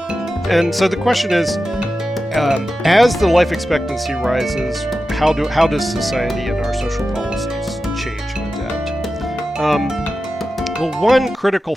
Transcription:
Already playing: F2 E4
0.09 C3 E3 A3 C4 F4, high bongo, low bongo, high conga, claves
0.27 A3 C4 F4, high bongo
0.36 F2
0.44 G2 D3 F3 A#3 D4 G4 A#4, high bongo, high conga
0.61 high bongo, high conga, claves
0.78 G4, high bongo, high conga
0.95 G2 F3 A#3 D4 G4 C5, high bongo, high conga
1.13 F4 D5, muted nylon-string guitar stroke, high bongo, high conga
1.30 D5, high conga, claves
1.48 D3 F3 A#3 D4 G4, high bongo, low bongo, high conga
1.65 A#3 D4 E4 G4 C#5, high bongo
1.73 G3
1.81 A2 E3 A3 C#4 E4, high bongo, high conga, claves
1.99 C#4, high bongo, high conga
2.17 high bongo, high conga
2.33 A2 A3 C#4 E4, high bongo, high conga
2.46 high bongo
2.50 A4, muted nylon-string guitar stroke, high conga, claves
2.57 high bongo
2.68 C#4, high bongo, high conga
2.80 low bongo
2.85 E3 A3 C#4 E4, low conga, claves
2.91 low bongo
3.02 A3 C#4 E4 F4, low bongo, low conga
3.11 A2, low bongo
3.19 D2 D3 A3 C4 D4 F4 C5, high conga
3.37 high conga, claves
3.54 A4, high conga
3.71 D2 A3 C4 F4 D5, high conga
3.88 F4, muted nylon-string guitar stroke, high conga
4.06 D5 F5, high conga, claves
4.23 D3 A3 C4 F4 E5, high conga
4.40 A3 C4 F4 A4 D5, high conga
4.49 D3
4.57 A1 D3 A3 D4 E4, high conga, claves
4.75 D4, high conga
4.92 high conga
5.09 A1 A3 D4 E4 A4, high conga
5.27 D5, muted nylon-string guitar stroke, high conga, claves
5.44 D4, high conga
5.60 D3 A3 D4 E4, high conga, claves
5.77 A3 D4 E4 F4, high conga
5.86 A2
5.95 G1 D3 F3 A#3 D4 G4 E5, high conga
6.13 high conga, claves
6.30 G4, high conga
6.46 G1 F3 A#3 D4 G4 D5, high conga
6.64 F4, muted nylon-string guitar stroke, high conga
6.81 A#4 D5, high conga, claves
6.98 D3 F3 A#3 D4 G4 C5, high conga
7.15 A#3 D4 E4 C#5
7.24 G2
7.32 A1 E3 A3 C#4 E4, high conga, claves
7.50 C#4, high conga
7.68 high conga
7.84 A1 A3 C#4 E4, high conga
8.01 A4, muted nylon-string guitar stroke, high conga, claves
8.18 C#4, high conga
8.35 E3 A3 C#4 E4, high conga, claves
8.53 A3 C#4 E4 F4
8.61 A2
8.69 D2 D3 F3 A3 D4 E4 E5, high bongo, high conga
8.87 high bongo, high conga, claves
9.04 A4, high bongo, high conga
9.21 D2 F3 A3 D4 E4 F5, high bongo, high conga
9.38 F4, muted nylon-string guitar stroke, high bongo, high conga
9.56 D5 A5, high conga, claves
9.72 D3 F3 A3 D4 E4 G5, high bongo, low bongo, high conga
9.89 A3 D4 E4 A4 F5, high bongo, high conga
9.98 D3
10.06 F2 C3 A3 C4 F4 E5, high bongo, high conga, claves
10.24 F4, high bongo, high conga
10.41 high bongo, high conga
10.57 F2 E3 A3 C4 F4 A4 F5, high bongo, high conga
10.75 C5, muted nylon-string guitar stroke, high bongo, high conga, claves
10.92 F4 A5, high conga
11.09 C3 E3 A3 C4 F4 G5, high bongo, low bongo, high conga, claves
11.27 A3 C4 F4 F5, high bongo

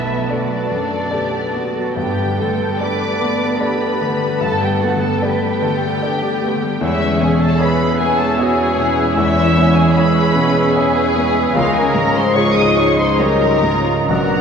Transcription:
Already playing: B1 F#2 B2 A3 B3 D4 E4 A4 B4 E5 A5
0.05 F#3
0.27 D3 D4 F#4 A4 D5
0.48 F#3
0.55 B4
0.67 F#2 A3 A4
0.82 A4
0.89 F#3
1.10 D3 G4 A4 B4 D5
1.31 F#3
1.38 D4
1.53 A3 B3 F#4
1.67 F#3
1.76 F#3
1.95 G2 D3 A3 B3 G4 B4 G5 A5
2.18 G3
2.24 D3
2.38 D3 A3 A4
2.52 A3
2.61 G3
2.79 D3 D4 A4 B4 D5 D6
3.03 G3
3.08 B4
3.21 A3 B3
3.35 A4
3.42 G3
3.60 D3 G4 A4 B4 D5 B5
3.82 G3
3.88 D4
4.01 D3 A3
4.16 D3
4.22 G3
4.41 G2 D3 A4 A5
4.62 G3 G4 G5
4.69 A3
4.81 A3 B3 F#4 F#5
4.95 D3
5.00 G3 A4 A5
5.20 D3 D4 G4 A4 B4 D5 G5
5.45 G3
5.49 B4
5.61 D3 A3 A4
5.76 A4
5.84 G3
6.02 D3 G4 A4 B4 D5
6.22 G3
6.29 D4
6.43 A3 B3
6.55 D3
6.63 G3
6.80 E2 E3 G#3 C#4 E4 G#4 C#5 E5
7.07 G#3
7.20 B2 G#4 G#5
7.34 E4
7.41 A4 A5
7.60 G#3 B3 G#4 B4 C#5 B5
7.99 B3 G#4 G#5
8.12 E5
8.19 A4 A5
8.37 B3 F#4 G#4 C#5 G#5
8.63 C#5
8.78 B2 B3 E4
8.91 G#3
9.16 E2 E3 G#3 C#4 E4 E5
9.44 E4
9.57 B3
9.70 G#3
9.76 G#4 G#5
9.94 G#3 G#4 B4 C#5 B5
10.36 B2 B3
10.49 E5
10.75 B3 G#4 B4 C#5 G#5
11.02 C#5
11.16 G#3 B3 B4
11.29 G#3
11.55 C#2 C#3 F3 G#3 C#4 D#4 F4 A#4 C#5 D#5 F5
11.74 G#4 G#5
11.82 C#4
11.93 G#2 A#4 A#5
12.09 G#3
12.16 C5 C6
12.34 D#4 F4 G#4 C#5 D#5 C#6
12.55 D#5 D#6
12.64 C#5
12.77 D#4 C#5 C#6
12.98 C5 C6
13.19 G3 G#3 D#4 G4 A#4 C#5 A#5
13.50 D#4
13.63 G#2 F3 F4
13.79 C#4
14.08 B1 B2 F#3 B3 D4 F#4 A#4 D5 F#5 A#5

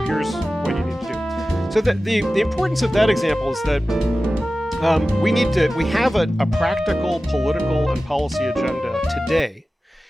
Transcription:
Already playing: G4
0.06 D2 E3 A3 D4 G4 C5, ride
0.10 A4
0.29 snare
0.33 F4
0.41 F2, hi-hat pedal, ride
0.45 D4
0.65 D3 G3 C4 F4 A#4, ride
0.70 A#3
0.77 E2
0.83 C4
0.89 snare
1.01 E4, muted upright bass stroke, snare
1.13 D2, ride
1.37 snare
1.49 F2 D3 G3 C4 F4 A#4, hi-hat pedal, ride
1.72 muted upright bass stroke, ride
1.84 G2, ride
2.08 snare
2.20 D2 E3 A3 D4 G4 C5, snare, ride
2.45 kick
2.56 C2, hi-hat pedal, ride
2.81 A4, snare, ride
2.92 A1 C3 F3 A#3 E4 A4 C5, ride
3.16 muted upright bass stroke, snare
3.29 G1, ride
3.52 A#4, muted upright bass stroke
3.64 A1, ride
3.88 F3 A#3 E4 A4 D5, snare
4.00 A#1, hi-hat pedal, ride
4.24 E3 A3 D4 G4 C5, ride
4.37 D2, ride
4.41 A#4
4.72 F2, hi-hat pedal, ride
4.95 E3 A3 D4 G4 C5, kick, ride
5.00 G4
5.08 G2 C5, ride
5.31 E3 A3 D4 G4 C5
5.44 C2, ride
5.57 snare
5.68 A#4, muted upright bass stroke, snare
5.80 D2 E3 A3 D4 G4 C5, hi-hat pedal
5.93 snare
6.05 snare
6.16 A2, high tom
6.28 high tom
6.41 high tom
6.52 F2 D#5, kick, crash
6.88 D#2 G3 C4 D#4 F4 A#4, hi-hat pedal, ride
7.11 C5, snare, ride
7.23 C#2 D#5, ride
7.59 C2 G3 C4 D#4 F4 A#4, ride
7.86 C5
7.95 D#2, snare, hi-hat pedal, ride
8.19 kick, ride
8.31 G2 D#5, ride
8.55 F#3 A#3 C#4 D#4 G4 C#5, muted upright bass stroke
8.67 F2 C5, ride
8.94 C#5
9.03 D#2 F5, hi-hat pedal, ride
9.27 C#5, snare, ride

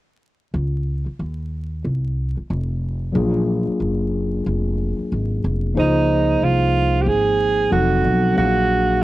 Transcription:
0.54 C#2
1.06 muted upright bass stroke
1.19 D#2
1.84 C2
2.37 muted upright bass stroke
2.50 F1
3.12 A#1 F#3 A#3 D4 F4 G#4
3.67 muted upright bass stroke
3.80 F#1
4.46 F1
4.99 muted upright bass stroke
5.12 G#1
5.44 F1
5.74 C#2 F3 A#3 D#4 G#4 C5
5.79 D#4
6.42 C2 F4
7.02 G4
7.06 G#1 G#4
7.70 F1 F3 F#3 C4 D#4 F#4 A4
8.04 B1
8.35 A#1 F#3 A#3 C4 F#4 G#4 F5
8.43 D4

